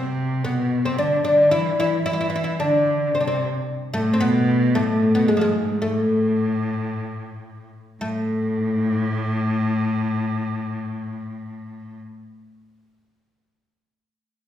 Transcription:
Already playing: cello C3, oud C4
0.43 cello B2, oud B3
0.85 cello C3, oud C4
0.98 cello D3, oud D4
1.24 cello D3, oud D4
1.51 cello E3, oud E4
1.78 cello E3, oud E4
2.06 cello E3, oud E4
2.13 oud E4
2.21 oud E4
2.30 oud E4
2.36 oud E4
2.44 oud E4
2.60 cello D3, oud D4
3.07 cello D3
3.13 cello C3, oud C4
3.20 oud D4
3.27 oud C4
3.93 cello A2, oud A3
4.14 oud C4
4.20 cello B2, oud B3
4.75 cello A2, oud A3
5.15 cello B2, oud B3
5.28 cello G#2, oud G#3
5.37 oud F3
5.41 cello G#2, oud G#3
5.82 cello G#2, oud A3
5.95 cello A2
8.01 cello A2, oud A3

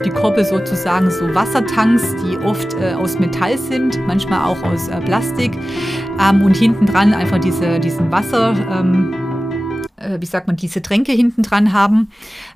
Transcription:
Already playing: upright bass C2, harp C4 D4 E4 G4 A4
0.14 upright bass F1, clarinet D5, frame drum
0.34 harp G4
0.52 upright bass C2, harp F4, clarinet C5
0.71 harp E4, frame drum
0.90 upright bass F1, clarinet A4
1.09 harp G4
1.28 upright bass C2, harp E4, clarinet G4
1.46 frame drum
1.65 upright bass F1, harp E4, clarinet F4
1.84 harp G4
2.03 upright bass F1, harp E4, clarinet G4, frame drum
2.22 clarinet A4
2.40 upright bass C2, harp D4
2.59 harp E4
2.77 upright bass F1, frame drum
2.97 harp G4
3.15 upright bass C2, harp F4
3.33 harp E4, frame drum
3.52 upright bass F1
3.71 harp G4
3.90 upright bass C2, harp E4
4.09 frame drum
4.27 upright bass F1, harp E4
4.46 harp G4
4.64 upright bass F1, harp E4, frame drum
5.01 upright bass C2, harp D4
5.20 harp E4
5.38 upright bass F1, frame drum
5.57 harp G4
5.75 upright bass C2, harp F4
5.94 harp E4, frame drum
6.13 upright bass F1
6.31 harp G4
6.50 upright bass C2, harp E4
6.69 frame drum
6.88 upright bass F1, harp E4
7.06 harp G4
7.23 upright bass F1, harp E4, frame drum
7.62 upright bass C2, harp D4, frame drum
7.81 harp E4
7.98 upright bass F1, frame drum
8.18 harp G4, frame drum
8.37 upright bass C2, harp F4
8.55 harp E4, frame drum
8.75 upright bass F1
8.93 harp G4
9.12 upright bass C2, harp E4
9.31 frame drum
9.50 upright bass F1, harp E4, frame drum
9.70 harp G4

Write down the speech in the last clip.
die Koppel sozusagen so Wassertanks, die oft äh, aus Metall sind, manchmal auch aus äh, Plastik. Ähm, und hinten dran einfach diese, diesen Wasser, ähm, äh, wie sagt man, diese Tränke hinten dran haben.